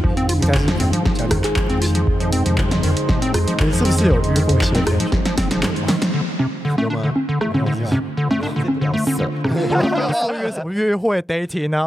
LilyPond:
<<
  \new Staff \with { instrumentName = "FM electric piano" } { \time 4/4 \key f \lydian \tempo 4 = 118 r2 r8. aes'4~ aes'16~ | aes'16 r2. r8. | r1 | r1 |
r2 r8. f'4~ f'16 | }
  \new Staff \with { instrumentName = "Analog synth pad" } { \time 4/4 \key f \lydian << { <ees aes c''>1~ | <ees aes c''>1~ | <ees aes c''>1 | <d a c''>1~ |
<d a c''>1 | } \\ { f'1 | ees'1~ | ees'1 | f'1~ |
f'1 | } >> }
  \new Staff \with { instrumentName = "Acid bass" } { \clef bass \time 4/4 \key f \lydian f16 c'16 f'16 f16 r16 f16 c'16 f16 f16 r16 ees16 r16 f16 c'16 f'16 f16 | r16 f16 c'16 f16 f16 r16 ees16 r16 f16 c'16 f'16 f16 r16 f16 c'16 f16 | f16 r16 ees16 r16 f16 c'16 f'16 f16 r16 f16 c'16 f16 f16 r16 ees16 r16 | d16 r16 c16 r16 d16 a16 d'16 d16 r16 d16 a16 d16 d16 r16 c16 r16 |
d16 a16 d'16 d16 r16 d16 a16 d16 d16 r16 c16 r16 d16 a16 d'16 d16 | }
  \new Staff \with { instrumentName = "Analog synth bass" } { \clef bass \time 4/4 \key f \lydian f,8. f,8. f,16 r8. f,16 r8 f,8. | f,8. f,8. f,16 r8. f,16 r8 f,8. | f,8. f,8. f,16 r8. f,,8 r4 | r1 |
r1 | }
  \new DrumStaff \with { instrumentName = "Drums" } \drummode { \time 4/4 bd16 hh16 hho16 hh16 <hc bd>16 <hh sn>16 hho16 hh16 <bd sn>16 hh16 <hho bd ss>16 <hc hh>16 <hc bd>16 hh16 hho16 hh16 | bd16 hh16 hho16 hh16 <hc bd>16 <hh sn>16 hho16 hh16 <bd sn>16 hh16 <hho ss>16 hh16 <hc bd>16 hh16 hho16 hh16 | bd16 hh16 hho16 hh16 <hc bd>16 <hh sn>16 <hho ss>16 hh16 <bd sn>16 <hh sn>16 <hho bd sn>16 <hh sn>16 <hc sn>16 hh16 <hho sn>16 <hh sn>16 | r8 cgho8 r16 cgho8. cgho8 ss16 cgho16 r8 cgho8 |
r16 cgho8. cgho8. cgho16 r8 <cgho ss>8 r16 cgho8. | }
>>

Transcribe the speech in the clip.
应该是可能家里原本有钱吧。哦，你是不是有约过一些 Fashion？有吗？有吗？没有，没有，我们这不聊色， 没有说约什么约会 dating 啊？